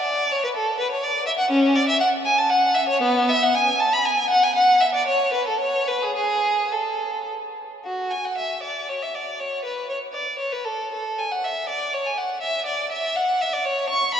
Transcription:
Already playing: D5
0.32 C#5
0.44 B4
0.56 A4
0.80 B4
0.91 C#5
1.03 D5
1.26 E5
1.39 F#5
1.51 C#4
1.76 D5
1.89 E5
2.00 F#5
2.25 G#5
2.38 A5
2.50 F#5
2.75 E5
2.89 C#5
3.02 B3
3.30 E5
3.43 F#5
3.55 G#5
3.80 A5
3.93 B5
4.06 G#5
4.30 F#5
4.44 G#5
4.56 F#5
4.81 E5
4.95 D5
5.08 C#5
5.33 B4
5.48 A4
5.61 C#5
5.88 B4
6.03 G#4
6.16 G#4
6.73 A4
7.85 F#4
8.11 G#5
8.25 F#5
8.37 E5
8.63 D5
8.89 C#5
9.02 E5
9.15 D5
9.40 C#5
9.65 B4
9.89 C#5
10.13 D5
10.39 C#5
10.52 B4
10.65 A4
10.93 A4
11.19 G#5
11.32 F#5
11.44 E5
11.69 D5
11.93 C#5
12.06 G#5
12.18 F#5
12.42 E5
12.67 D5
12.92 E5
13.16 F#5
13.41 E5
13.53 D5
13.65 C#5
13.90 C#6
14.14 B5

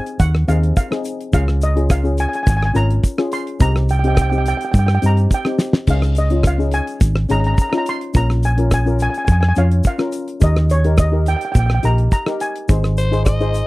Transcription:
Already playing: C4 D#4 G#4 G#5
0.06 closed hi-hat, shaker
0.20 D#2 F#5, kick, closed hi-hat, shaker
0.35 cross-stick
0.48 D#2 C4 D#4 G#4 F5, closed hi-hat, shaker
0.63 closed hi-hat
0.77 F5, kick, closed hi-hat, shaker
0.91 C4 D#4 G#4, cross-stick, shaker
1.04 closed hi-hat, shaker
1.21 closed hi-hat
1.33 C#2 C#4 F4 G#4 F5, kick, closed hi-hat, shaker
1.48 cross-stick, shaker
1.62 D#5, closed hi-hat, shaker
1.76 C#4 F4 G#4, closed hi-hat
1.90 F5, kick, cross-stick, closed hi-hat, shaker
2.03 C#4 F4 G#4, shaker
2.18 G#5, closed hi-hat, shaker
2.29 G#5
2.33 G#5, closed hi-hat, shaker
2.43 G#1 G#5, kick, closed hi-hat, shaker
2.50 G#5
2.57 G#5
2.63 G#5, cross-stick
2.74 G#1 C#4 F4 A#4 A#5, closed hi-hat, shaker
2.90 closed hi-hat
3.03 kick, closed hi-hat, shaker
3.18 C#4 F4 G#4, cross-stick, shaker
3.32 C6, closed hi-hat, shaker
3.47 closed hi-hat
3.59 C2 C4 D#4 G4 A#5, kick, closed hi-hat, shaker
3.76 cross-stick, shaker
3.89 G5, closed hi-hat, shaker
3.99 G5
4.04 C4 D#4 G4, closed hi-hat
4.08 G5
4.15 G5, kick, cross-stick, closed hi-hat, shaker
4.22 G5
4.30 C4 D#4 G4 G5, shaker
4.38 G5
4.46 G5, closed hi-hat, shaker
4.57 G5, closed hi-hat
4.62 G5, shaker
4.72 G2 G5, kick, closed hi-hat, shaker
4.79 G5
4.86 G5, cross-stick, shaker
4.95 G5
5.02 G2 C4 D#4 G4, closed hi-hat, shaker
5.06 A#5
5.17 closed hi-hat, shaker
5.30 G5, kick, closed hi-hat, shaker
5.45 C4 D#4 G4, cross-stick, shaker
5.59 snare, shaker
5.73 snare, shaker
5.87 C#2 C#4 D#4 G#4 F5, kick, closed hi-hat, crash, shaker
6.02 cross-stick, shaker
6.15 D#5, closed hi-hat, shaker
6.30 C#4 D#4 F4, closed hi-hat
6.43 F5, kick, cross-stick, closed hi-hat, shaker
6.58 C#4 D#4 G#4, shaker
6.71 G#5, closed hi-hat, shaker
6.87 closed hi-hat, shaker
7.00 G#1, kick, closed hi-hat, shaker
7.16 cross-stick
7.29 G#1 C#4 D#4 G#4 A#5, closed hi-hat, shaker
7.40 A#5
7.44 A#5, closed hi-hat
7.54 A#5, kick, closed hi-hat, shaker
7.62 A#5
7.70 C#4 D#4 F4 A#5, cross-stick, shaker
7.78 A#5
7.86 C6, closed hi-hat, shaker
8.01 closed hi-hat
8.14 A#1 C#4 F4 A#4 A#5, kick, closed hi-hat, shaker
8.30 cross-stick, shaker
8.43 G#5, closed hi-hat, shaker
8.57 C#4 F4 A#4, closed hi-hat
8.71 G#5, kick, cross-stick, closed hi-hat, shaker
8.86 C#4 F4 A#4, shaker
8.99 G#5, closed hi-hat, shaker
9.14 G#5, closed hi-hat, shaker
9.25 F2 G#5, kick, closed hi-hat, shaker
9.32 G#5
9.41 G#5, cross-stick
9.49 G#5
9.56 F2 C#4 F4 C#5 F5, closed hi-hat, shaker
9.71 closed hi-hat
9.84 F5, kick, closed hi-hat, shaker
9.98 C#4 F4 A#4, cross-stick, shaker
10.12 closed hi-hat, shaker
10.28 closed hi-hat
10.40 D#2 D#4 G4 A#4 D#5, kick, closed hi-hat, shaker
10.56 cross-stick, shaker
10.70 C#5, closed hi-hat, shaker
10.84 D#4 G4 A#4, closed hi-hat
10.98 D#5, kick, cross-stick, closed hi-hat, shaker
11.12 D#4 G4 A#4
11.26 G5, closed hi-hat, shaker
11.37 G5
11.41 G5, closed hi-hat, shaker
11.52 A#1 G5, kick, closed hi-hat, shaker
11.59 G5
11.66 G5, cross-stick
11.75 G5
11.83 A#1 D#4 G4 A#4 A#5, closed hi-hat, shaker
11.98 closed hi-hat
12.11 A#5, kick, closed hi-hat, shaker
12.26 D#4 G4 A#4, cross-stick, shaker
12.40 G#5, closed hi-hat, shaker
12.56 closed hi-hat
12.68 G#1 D#4 G#4 C5, kick, closed hi-hat, shaker
12.84 cross-stick, shaker
12.97 C5, closed hi-hat, shaker
13.11 D#4 G#4 C5, closed hi-hat, shaker
13.25 D#5, kick, cross-stick, closed hi-hat, shaker
13.40 D#4 G#4 C5, shaker
13.54 closed hi-hat, shaker

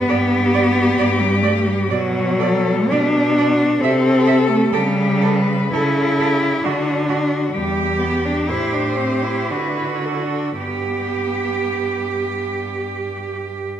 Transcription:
Already playing: B3 B4
0.08 G2 G4 D5
0.54 D5
0.98 G2 D5
1.19 G3
1.42 A3 D5
1.66 G3
1.89 B2 F#3 F#4 D5
2.39 A4 D5
2.90 B2 D4 G4 D5
3.38 F#4 D5
3.80 C3 C4 A4 E5
4.26 E5
4.49 A3
4.71 C#3 G3 G4 A4
5.21 A4 B4
5.72 C#3 E4 A4
6.20 G4 A4
6.64 D3 D4 F#4
7.08 F#4
7.53 E2 G3 G4
7.99 B3
8.25 D4
8.48 A2 E4 G4 C5
8.73 D4
8.98 C4
9.24 E4
9.50 D3 D4 F#4 B4
9.59 E4
9.68 D4
9.77 E4
9.86 D4
9.95 E4
10.04 D4 A4
10.13 E4
10.22 D4
10.58 G2 B3 G4

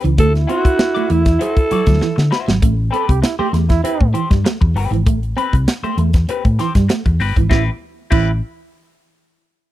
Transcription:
0.04 C#2 E3, muted clean electric guitar stroke, closed hi-hat
0.18 D2 A3 E4 A4, kick, closed hi-hat
0.35 snare, closed hi-hat
0.47 C4 E4 F#4 C5, closed hi-hat
0.65 muted fingered electric bass stroke, muted clean electric guitar stroke, kick, closed hi-hat
0.78 muted clean electric guitar stroke, snare
0.95 A3 E4 F#4 D5, closed hi-hat
1.09 E2 A3 E4, muted clean electric guitar stroke, closed hi-hat
1.25 muted clean electric guitar stroke, kick, snare, closed hi-hat
1.39 E4 F#4 A4 C5, muted clean electric guitar stroke, closed hi-hat
1.56 muted clean electric guitar stroke, kick, closed hi-hat
1.71 F#3 E4 F#4 D5, muted fingered electric bass stroke, closed hi-hat
1.86 D2 F#3, muted clean electric guitar stroke, kick, snare, closed hi-hat
2.01 E3, muted clean electric guitar stroke, snare
2.16 D3, muted clean electric guitar stroke, snare
2.31 E4 F#4 C5, muted clean electric guitar stroke, snare
2.47 G#1 F#3, muted clean electric guitar stroke, snare
2.62 A1 A3, kick, closed hi-hat
2.91 C4 G4 A4 B4, closed hi-hat
3.09 C2 G4, muted clean electric guitar stroke, kick, closed hi-hat
3.22 E4, muted clean electric guitar stroke, snare, closed hi-hat
3.39 A3 C4 G4 C5, muted fingered electric bass stroke
3.53 E2 A3, muted clean electric guitar stroke, snare, closed hi-hat
3.69 E4, muted clean electric guitar stroke, kick, snare, closed hi-hat
3.84 C4 E4 G4 B4, muted clean electric guitar stroke, closed hi-hat
3.99 A2, muted clean electric guitar stroke, kick
4.14 E3 C4 G4 C5, closed hi-hat
4.30 G2 G3, muted clean electric guitar stroke, kick, snare, closed hi-hat
4.45 A3, muted clean electric guitar stroke, snare, closed hi-hat
4.61 E2, muted clean electric guitar stroke, kick
4.74 G1 C4 G4 B4, muted clean electric guitar stroke, open hi-hat
4.91 G#1 E3, muted clean electric guitar stroke, closed hi-hat
5.06 A1 A3, kick, closed hi-hat
5.23 closed hi-hat
5.37 C4 G4 B4, closed hi-hat
5.53 C2, muted clean electric guitar stroke, kick, closed hi-hat
5.68 muted clean electric guitar stroke, snare, closed hi-hat
5.83 A3 C4 G4 C5, muted fingered electric bass stroke, closed hi-hat
5.97 E2 A3, muted clean electric guitar stroke, closed hi-hat
6.13 muted clean electric guitar stroke, kick, snare, closed hi-hat
6.28 C4 G4 B4, muted fingered electric bass stroke, muted clean electric guitar stroke, closed hi-hat
6.45 A2, muted clean electric guitar stroke, kick, closed hi-hat
6.59 E3 C4 G4 C5, snare, closed hi-hat
6.75 G2 G3, muted clean electric guitar stroke, kick, snare, closed hi-hat
6.89 A3, muted clean electric guitar stroke, snare, closed hi-hat
7.06 E2, muted clean electric guitar stroke, kick, closed hi-hat
7.20 G1 C4 G4 B4, muted clean electric guitar stroke, open hi-hat
7.36 G#1 E3, muted clean electric guitar stroke, kick, closed hi-hat
7.50 A1 E3 C4 E4 G4 B4, kick, snare
8.11 A1 E3 C4 E4 G4 B4, kick, crash

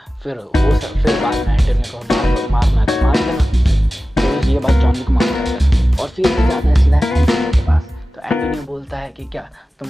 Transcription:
0.54 G#1 D#4 F#4 B4, kick, closed hi-hat
0.81 closed hi-hat
0.95 F#1
1.07 D#4 F#4 C#5, snare, closed hi-hat
1.20 D#4 F#4 B4
1.32 G#1, closed hi-hat
1.47 G#1
1.59 F#1, kick, closed hi-hat
1.84 closed hi-hat
2.10 F#1 D#4 F#4 C#5, snare, closed hi-hat
2.23 F#1 D#4 F#4 B4
2.36 closed hi-hat
2.50 G1
2.62 G#1, kick, closed hi-hat
2.88 D#4 F#4 C#5, closed hi-hat
3.01 B1
3.13 D#4 F#4 B4, snare, closed hi-hat
3.40 B1, kick, closed hi-hat
3.53 B1, closed hi-hat
3.66 G#1, kick, closed hi-hat
3.91 closed hi-hat
4.16 F#1 D#4 F#4 B4, snare, closed hi-hat
4.43 C2, kick, closed hi-hat
4.68 C#2 B3 F4 A#4, kick, closed hi-hat
4.94 closed hi-hat
5.08 B1
5.20 B3 F4 B4, snare, closed hi-hat
5.34 B3 F4 A#4
5.46 C#2, closed hi-hat
5.60 C#2, closed hi-hat
5.72 B1, kick, closed hi-hat
5.98 closed hi-hat
6.24 B1 B3 F4 B4, snare, closed hi-hat
6.38 B1 B3 F4 A#4
6.50 closed hi-hat
6.63 C2
6.76 C#2, kick, closed hi-hat
7.02 B3 F4 B4, closed hi-hat
7.15 D#2, closed hi-hat
7.28 B3 F4 A#4, snare, closed hi-hat
7.53 D#2, kick, closed hi-hat
7.68 D#2
8.31 B3 F4 A#4

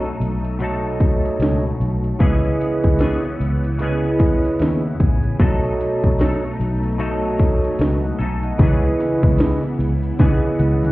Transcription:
Already playing: B2 F#3 A3 D#4 A4
0.05 closed hi-hat
0.20 B1, closed hi-hat
0.45 closed hi-hat
0.59 B2 F#3 A3 D#4 F#4 A4 C#5 D#5, closed hi-hat
0.64 A4
1.00 kick, closed hi-hat
1.25 closed hi-hat
1.39 C#2, snare, closed hi-hat
1.80 B1, closed hi-hat
2.04 closed hi-hat
2.19 C#2 C#3 E3 B3 C#4 E4 G#4 B4 D#5, kick, closed hi-hat
2.44 closed hi-hat
2.61 closed hi-hat
2.84 C#2, kick, closed hi-hat
2.99 E3 B3 C#4 G#4, snare, closed hi-hat
3.24 closed hi-hat
3.40 C#2, closed hi-hat
3.64 closed hi-hat
3.79 C#3 B3 C#4 E4 G#4 B4 D#5, closed hi-hat
3.84 G#4
4.19 kick, closed hi-hat
4.45 closed hi-hat
4.59 D#2 E5, snare, closed hi-hat
5.00 A1 G#5, kick, closed hi-hat
5.23 closed hi-hat
5.39 B1 B2 F#3 A3 D#4 F#4 A4 C#5 D#5, kick, closed hi-hat
5.63 closed hi-hat
5.81 closed hi-hat
6.04 B1, kick, closed hi-hat
6.19 F#3 A3 D#4 A4, snare, closed hi-hat
6.45 closed hi-hat
6.60 B1, closed hi-hat
6.83 closed hi-hat
6.98 B2 F#3 A3 D#4 F#4 A4 C#5 D#5, closed hi-hat
7.39 kick, closed hi-hat
7.64 closed hi-hat
7.79 C#2 B4 D#5, snare, closed hi-hat
8.03 D#5 F#5
8.19 B1 A3 D#4 A4 G#5, closed hi-hat
8.43 D#5 F#5, closed hi-hat
8.59 C#2 C#3 E3 B3 C#4 E4 G#4 B4 D#5, kick, closed hi-hat
8.63 G#4
9.00 snare, closed hi-hat
9.23 C#2, kick, closed hi-hat
9.38 snare, closed hi-hat
9.64 closed hi-hat
9.79 C#2, closed hi-hat
10.03 closed hi-hat
10.18 C#3 E3 B3 C#4 D#4 G#4 B4 D#5, kick, snare, closed hi-hat
10.25 E4
10.59 C#2 F#5, closed hi-hat, high tom
10.84 closed hi-hat, high tom

